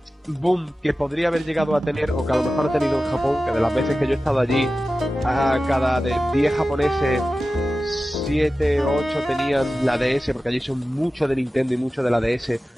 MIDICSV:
0, 0, Header, 1, 6, 480
1, 0, Start_track
1, 0, Tempo, 364299
1, 1293, Time_signature, 3, 2, 24, 8
1, 16531, End_track
2, 0, Start_track
2, 0, Title_t, "Tenor saxophone"
2, 0, Program_c, 0, 66
2, 3064, Note_on_c, 0, 63, 74
2, 3531, Note_on_c, 0, 65, 83
2, 3550, Note_off_c, 0, 63, 0
2, 3688, Note_off_c, 0, 65, 0
2, 3696, Note_on_c, 0, 63, 81
2, 4180, Note_on_c, 0, 65, 81
2, 4200, Note_off_c, 0, 63, 0
2, 4657, Note_on_c, 0, 63, 73
2, 4677, Note_off_c, 0, 65, 0
2, 5442, Note_off_c, 0, 63, 0
2, 5962, Note_on_c, 0, 67, 77
2, 6390, Note_off_c, 0, 67, 0
2, 6427, Note_on_c, 0, 65, 73
2, 6581, Note_off_c, 0, 65, 0
2, 6595, Note_on_c, 0, 63, 72
2, 6675, Note_off_c, 0, 63, 0
2, 6778, Note_on_c, 0, 60, 57
2, 6916, Note_on_c, 0, 61, 78
2, 6936, Note_off_c, 0, 60, 0
2, 7857, Note_off_c, 0, 61, 0
2, 8049, Note_on_c, 0, 65, 80
2, 8340, Note_on_c, 0, 68, 84
2, 8360, Note_off_c, 0, 65, 0
2, 8807, Note_off_c, 0, 68, 0
2, 8990, Note_on_c, 0, 67, 83
2, 9471, Note_on_c, 0, 65, 77
2, 9491, Note_off_c, 0, 67, 0
2, 9653, Note_on_c, 0, 67, 58
2, 9673, Note_off_c, 0, 65, 0
2, 9747, Note_on_c, 0, 68, 79
2, 9767, Note_off_c, 0, 67, 0
2, 10707, Note_off_c, 0, 68, 0
2, 11559, Note_on_c, 0, 62, 61
2, 11684, Note_on_c, 0, 63, 75
2, 11704, Note_off_c, 0, 62, 0
2, 12191, Note_on_c, 0, 65, 86
2, 12211, Note_off_c, 0, 63, 0
2, 12346, Note_off_c, 0, 65, 0
2, 12365, Note_on_c, 0, 65, 85
2, 12491, Note_off_c, 0, 65, 0
2, 12676, Note_on_c, 0, 63, 84
2, 13735, Note_off_c, 0, 63, 0
2, 16531, End_track
3, 0, Start_track
3, 0, Title_t, "Grand piano"
3, 0, Program_c, 1, 0
3, 2746, Note_on_c, 1, 53, 52
3, 2746, Note_on_c, 1, 58, 47
3, 2758, Note_on_c, 1, 68, 47
3, 2759, Note_on_c, 1, 63, 50
3, 2765, Note_on_c, 1, 72, 59
3, 3015, Note_off_c, 1, 53, 0
3, 3015, Note_off_c, 1, 58, 0
3, 3021, Note_off_c, 1, 63, 0
3, 3021, Note_off_c, 1, 68, 0
3, 3024, Note_off_c, 1, 72, 0
3, 3210, Note_on_c, 1, 55, 55
3, 3217, Note_on_c, 1, 60, 53
3, 3220, Note_on_c, 1, 65, 53
3, 3226, Note_on_c, 1, 70, 54
3, 3232, Note_on_c, 1, 73, 68
3, 3487, Note_off_c, 1, 55, 0
3, 3491, Note_off_c, 1, 60, 0
3, 3492, Note_off_c, 1, 65, 0
3, 3495, Note_off_c, 1, 70, 0
3, 3498, Note_off_c, 1, 73, 0
3, 4970, Note_on_c, 1, 51, 66
3, 4974, Note_on_c, 1, 56, 60
3, 4983, Note_on_c, 1, 61, 56
3, 4987, Note_on_c, 1, 70, 68
3, 4992, Note_on_c, 1, 67, 57
3, 5127, Note_off_c, 1, 51, 0
3, 5130, Note_off_c, 1, 56, 0
3, 5134, Note_off_c, 1, 61, 0
3, 5136, Note_off_c, 1, 70, 0
3, 5139, Note_off_c, 1, 67, 0
3, 5918, Note_on_c, 1, 53, 66
3, 5921, Note_on_c, 1, 58, 61
3, 5931, Note_on_c, 1, 63, 64
3, 5931, Note_on_c, 1, 68, 64
3, 5945, Note_on_c, 1, 72, 77
3, 6081, Note_off_c, 1, 53, 0
3, 6083, Note_off_c, 1, 58, 0
3, 6087, Note_off_c, 1, 63, 0
3, 6088, Note_off_c, 1, 68, 0
3, 6095, Note_off_c, 1, 72, 0
3, 6591, Note_on_c, 1, 53, 54
3, 6592, Note_on_c, 1, 58, 52
3, 6602, Note_on_c, 1, 63, 50
3, 6607, Note_on_c, 1, 68, 49
3, 6616, Note_on_c, 1, 72, 63
3, 6857, Note_off_c, 1, 53, 0
3, 6857, Note_off_c, 1, 58, 0
3, 6863, Note_off_c, 1, 63, 0
3, 6865, Note_off_c, 1, 68, 0
3, 6870, Note_off_c, 1, 72, 0
3, 7069, Note_on_c, 1, 56, 46
3, 7070, Note_on_c, 1, 51, 50
3, 7083, Note_on_c, 1, 61, 46
3, 7086, Note_on_c, 1, 67, 46
3, 7088, Note_on_c, 1, 70, 59
3, 7336, Note_off_c, 1, 51, 0
3, 7336, Note_off_c, 1, 56, 0
3, 7343, Note_off_c, 1, 61, 0
3, 7344, Note_off_c, 1, 67, 0
3, 7345, Note_off_c, 1, 70, 0
3, 7842, Note_on_c, 1, 55, 51
3, 7846, Note_on_c, 1, 60, 45
3, 7852, Note_on_c, 1, 65, 41
3, 7859, Note_on_c, 1, 73, 54
3, 7863, Note_on_c, 1, 70, 44
3, 8001, Note_off_c, 1, 55, 0
3, 8002, Note_off_c, 1, 60, 0
3, 8006, Note_off_c, 1, 65, 0
3, 8009, Note_off_c, 1, 73, 0
3, 8011, Note_off_c, 1, 70, 0
3, 9291, Note_on_c, 1, 55, 54
3, 9297, Note_on_c, 1, 60, 54
3, 9303, Note_on_c, 1, 65, 52
3, 9305, Note_on_c, 1, 70, 54
3, 9317, Note_on_c, 1, 73, 63
3, 9443, Note_off_c, 1, 55, 0
3, 9446, Note_off_c, 1, 60, 0
3, 9449, Note_off_c, 1, 65, 0
3, 9450, Note_off_c, 1, 70, 0
3, 9456, Note_off_c, 1, 73, 0
3, 9940, Note_on_c, 1, 53, 53
3, 9946, Note_on_c, 1, 58, 46
3, 9953, Note_on_c, 1, 63, 47
3, 9958, Note_on_c, 1, 68, 47
3, 9966, Note_on_c, 1, 72, 57
3, 10206, Note_off_c, 1, 53, 0
3, 10209, Note_off_c, 1, 58, 0
3, 10212, Note_off_c, 1, 63, 0
3, 10215, Note_off_c, 1, 68, 0
3, 10219, Note_off_c, 1, 72, 0
3, 10716, Note_on_c, 1, 53, 59
3, 10726, Note_on_c, 1, 58, 51
3, 10729, Note_on_c, 1, 63, 53
3, 10730, Note_on_c, 1, 68, 55
3, 10740, Note_on_c, 1, 72, 59
3, 10872, Note_off_c, 1, 53, 0
3, 10877, Note_off_c, 1, 58, 0
3, 10879, Note_off_c, 1, 63, 0
3, 10879, Note_off_c, 1, 68, 0
3, 10885, Note_off_c, 1, 72, 0
3, 11651, Note_on_c, 1, 56, 56
3, 11656, Note_on_c, 1, 61, 52
3, 11660, Note_on_c, 1, 67, 52
3, 11667, Note_on_c, 1, 72, 50
3, 11675, Note_on_c, 1, 75, 61
3, 11819, Note_off_c, 1, 56, 0
3, 11821, Note_off_c, 1, 61, 0
3, 11823, Note_off_c, 1, 67, 0
3, 11827, Note_off_c, 1, 72, 0
3, 11831, Note_off_c, 1, 75, 0
3, 12594, Note_on_c, 1, 53, 58
3, 12602, Note_on_c, 1, 58, 57
3, 12608, Note_on_c, 1, 63, 53
3, 12614, Note_on_c, 1, 72, 69
3, 12616, Note_on_c, 1, 68, 55
3, 12770, Note_off_c, 1, 53, 0
3, 12774, Note_off_c, 1, 58, 0
3, 12777, Note_off_c, 1, 63, 0
3, 12779, Note_off_c, 1, 72, 0
3, 12781, Note_off_c, 1, 68, 0
3, 14061, Note_on_c, 1, 53, 53
3, 14067, Note_on_c, 1, 58, 49
3, 14071, Note_on_c, 1, 63, 51
3, 14076, Note_on_c, 1, 68, 49
3, 14081, Note_on_c, 1, 72, 59
3, 14241, Note_off_c, 1, 53, 0
3, 14244, Note_off_c, 1, 58, 0
3, 14246, Note_off_c, 1, 63, 0
3, 14249, Note_off_c, 1, 68, 0
3, 14251, Note_off_c, 1, 72, 0
3, 16531, End_track
4, 0, Start_track
4, 0, Title_t, "Upright bass"
4, 0, Program_c, 2, 32
4, 2727, Note_on_c, 2, 39, 76
4, 4123, Note_off_c, 2, 39, 0
4, 4171, Note_on_c, 2, 39, 80
4, 5084, Note_off_c, 2, 39, 0
4, 5133, Note_on_c, 2, 37, 66
4, 5584, Note_off_c, 2, 37, 0
4, 5617, Note_on_c, 2, 34, 82
4, 6827, Note_off_c, 2, 34, 0
4, 6879, Note_on_c, 2, 46, 64
4, 7046, Note_off_c, 2, 46, 0
4, 7058, Note_on_c, 2, 39, 83
4, 8442, Note_off_c, 2, 39, 0
4, 8506, Note_on_c, 2, 39, 77
4, 9705, Note_off_c, 2, 39, 0
4, 9929, Note_on_c, 2, 39, 81
4, 10834, Note_off_c, 2, 39, 0
4, 10887, Note_on_c, 2, 37, 69
4, 11332, Note_off_c, 2, 37, 0
4, 11357, Note_on_c, 2, 39, 80
4, 12568, Note_off_c, 2, 39, 0
4, 12793, Note_on_c, 2, 34, 77
4, 14185, Note_off_c, 2, 34, 0
4, 16531, End_track
5, 0, Start_track
5, 0, Title_t, "Muted upright bass strokes"
5, 9767, Note_on_c, 9, 29, 36
5, 9899, Note_off_c, 9, 29, 0
5, 12613, Note_on_c, 9, 29, 38
5, 12744, Note_off_c, 9, 29, 0
5, 16531, End_track
6, 0, Start_track
6, 0, Title_t, "Drums"
6, 1776, Note_on_c, 9, 38, 58
6, 1908, Note_off_c, 9, 38, 0
6, 2089, Note_on_c, 9, 48, 64
6, 2221, Note_off_c, 9, 48, 0
6, 2251, Note_on_c, 9, 48, 78
6, 2382, Note_off_c, 9, 48, 0
6, 2411, Note_on_c, 9, 47, 78
6, 2543, Note_off_c, 9, 47, 0
6, 2566, Note_on_c, 9, 43, 74
6, 2698, Note_off_c, 9, 43, 0
6, 2723, Note_on_c, 9, 46, 35
6, 2855, Note_off_c, 9, 46, 0
6, 3207, Note_on_c, 9, 42, 48
6, 3338, Note_off_c, 9, 42, 0
6, 3691, Note_on_c, 9, 42, 46
6, 3822, Note_off_c, 9, 42, 0
6, 4176, Note_on_c, 9, 46, 36
6, 4308, Note_off_c, 9, 46, 0
6, 4661, Note_on_c, 9, 46, 39
6, 4793, Note_off_c, 9, 46, 0
6, 5138, Note_on_c, 9, 42, 45
6, 5269, Note_off_c, 9, 42, 0
6, 5432, Note_on_c, 9, 46, 32
6, 5564, Note_off_c, 9, 46, 0
6, 5610, Note_on_c, 9, 46, 39
6, 5742, Note_off_c, 9, 46, 0
6, 5921, Note_on_c, 9, 38, 45
6, 6053, Note_off_c, 9, 38, 0
6, 6086, Note_on_c, 9, 42, 44
6, 6218, Note_off_c, 9, 42, 0
6, 6390, Note_on_c, 9, 46, 33
6, 6522, Note_off_c, 9, 46, 0
6, 6576, Note_on_c, 9, 42, 49
6, 6708, Note_off_c, 9, 42, 0
6, 6876, Note_on_c, 9, 51, 58
6, 6886, Note_on_c, 9, 36, 61
6, 7008, Note_off_c, 9, 51, 0
6, 7018, Note_off_c, 9, 36, 0
6, 7544, Note_on_c, 9, 42, 46
6, 7676, Note_off_c, 9, 42, 0
6, 7841, Note_on_c, 9, 46, 34
6, 7973, Note_off_c, 9, 46, 0
6, 8022, Note_on_c, 9, 46, 42
6, 8154, Note_off_c, 9, 46, 0
6, 8507, Note_on_c, 9, 46, 40
6, 8639, Note_off_c, 9, 46, 0
6, 8985, Note_on_c, 9, 42, 48
6, 9117, Note_off_c, 9, 42, 0
6, 9283, Note_on_c, 9, 46, 32
6, 9415, Note_off_c, 9, 46, 0
6, 9457, Note_on_c, 9, 42, 46
6, 9589, Note_off_c, 9, 42, 0
6, 9751, Note_on_c, 9, 51, 49
6, 9758, Note_on_c, 9, 38, 63
6, 9883, Note_off_c, 9, 51, 0
6, 9890, Note_off_c, 9, 38, 0
6, 10408, Note_on_c, 9, 46, 39
6, 10539, Note_off_c, 9, 46, 0
6, 10880, Note_on_c, 9, 42, 46
6, 11012, Note_off_c, 9, 42, 0
6, 11353, Note_on_c, 9, 46, 38
6, 11484, Note_off_c, 9, 46, 0
6, 11828, Note_on_c, 9, 42, 48
6, 11960, Note_off_c, 9, 42, 0
6, 12136, Note_on_c, 9, 46, 36
6, 12268, Note_off_c, 9, 46, 0
6, 12311, Note_on_c, 9, 42, 46
6, 12443, Note_off_c, 9, 42, 0
6, 12789, Note_on_c, 9, 46, 39
6, 12921, Note_off_c, 9, 46, 0
6, 13284, Note_on_c, 9, 48, 42
6, 13416, Note_off_c, 9, 48, 0
6, 13598, Note_on_c, 9, 38, 58
6, 13730, Note_off_c, 9, 38, 0
6, 13759, Note_on_c, 9, 43, 57
6, 13891, Note_off_c, 9, 43, 0
6, 14075, Note_on_c, 9, 47, 68
6, 14207, Note_off_c, 9, 47, 0
6, 16531, End_track
0, 0, End_of_file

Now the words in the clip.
boom que podría haber llegado a tener o que a lo mejor ha tenido en Japón, que de las veces que yo he estado allí, a cada de 10 japoneses, 7 o 8 tenían la DS, porque allí son mucho de Nintendo y mucho de la DS,